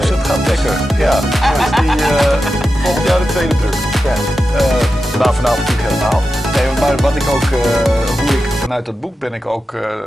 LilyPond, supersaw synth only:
\new Staff \with { instrumentName = "Supersaw synth" } { \time 4/4 \key gis \phrygian \tempo 4 = 138 <cis'' e''>8 <e'' gis''>8 r16 <dis'' fis''>8 r16 <e'' gis''>8 r16 <dis'' fis''>4 r16 | <b' gis''>8 <gis'' b''>8 r16 <b' gis''>8 r16 <gis'' b''>8 r16 <b' gis''>4 r16 | <b' gis''>8 <gis'' b''>8 r16 <b' gis''>8 r16 <b' gis''>8 r16 <b' dis''>4 r16 | <a' fis''>8 <fis'' a''>8 r16 <e'' gis''>8 r16 <fis'' a''>8 r16 <e'' gis''>4 r16 |
<fis'' a''>8 <a'' cis'''>8 r16 <gis'' b''>8 r16 <a'' cis'''>8 r16 <gis'' b''>4 r16 | }